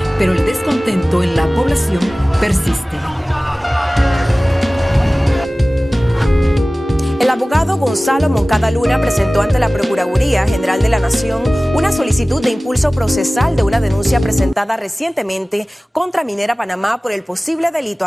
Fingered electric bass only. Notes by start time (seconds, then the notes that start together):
0.05 G1
1.03 E2
1.36 D#2
1.68 D#2
2.18 C#2
2.51 D#2
3.97 A#1
4.29 A#1
4.95 C#2
5.59 C2
5.92 A#1
6.24 E2
6.57 D#2
6.89 D#2
7.55 G2
8.20 F2
8.52 D#2
8.85 A1
9.17 G#1
9.50 G#1
10.15 C2
10.80 A#1
11.13 G#1
11.45 F1
12.10 F1
12.76 F1
13.41 A1
13.73 G1
14.06 B1
14.38 A#1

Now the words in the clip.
pero el descontento en la población persiste. El abogado Gonzalo Moncada Luna presentó ante la Procuraduría General de la Nación una solicitud de impulso procesal de una denuncia presentada recientemente contra Minera Panamá por el posible delito